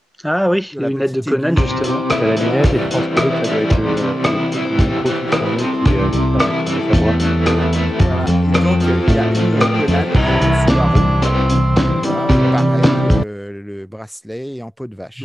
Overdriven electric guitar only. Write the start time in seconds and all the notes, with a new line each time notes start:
1.58 C3
2.11 E4
2.38 E3
2.65 G3
2.92 E3
3.18 E4
3.45 G3
3.72 C3
4.26 E4
4.53 E3
4.79 G3
5.06 E3
5.32 E4
5.60 C3
5.86 C3
6.40 E4
6.67 E3
6.93 A3
7.20 E3
7.46 E4
7.74 A3
8.00 F2
8.54 C4
8.81 F3
9.08 A3
9.34 F3
9.62 C4
9.89 A3
10.16 C3 E3 G3
10.43 C3 E3
10.70 C3 E3
10.96 C3 E3
11.23 C3 E3 G3
11.49 C3 E3
11.77 C3 E3
12.04 C3 E3
12.29 C3 E3 G3
12.56 C3 E3
12.84 C3 E3
13.09 C3 E3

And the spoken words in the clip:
Ah oui, les lunettes de Conan, justement. Tu as la lunette et je pense que l'autre, ça doit être le, le, truc du micro sous son nœud qui euh, lui permet de changer sa voix. voilà. Et donc, euh, il y a une Conan et une Subaru. Voilà. Et pareil, le bracelet est en peau de vache.